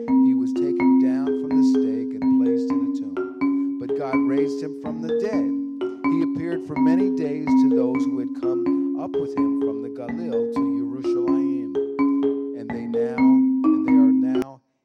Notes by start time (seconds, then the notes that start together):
0.08 C4
0.56 F4
0.80 C4
1.27 G#4
1.51 C4
1.75 G#4
2.22 C4
2.46 A#4
2.70 C#4
3.17 F#4
3.41 C#4
3.89 G#4
4.13 C#4
4.38 G#4
4.86 A#3
5.09 A#4
5.33 C#4
5.81 F#4
6.05 C#4
6.52 F#4
6.76 C4
7.00 G#4
7.47 C4
7.71 A#4
7.95 C#4
8.43 F4
8.66 C#4
9.14 G#4
9.38 C#4
9.61 G#4
10.09 A#3
10.33 A#4
10.56 C#4
11.04 F4
11.28 C#4
11.75 G#4
11.99 C#4
12.23 G#4
12.70 A#3
12.94 A#4
13.18 C4
13.64 D#4
13.88 C4
14.35 F#4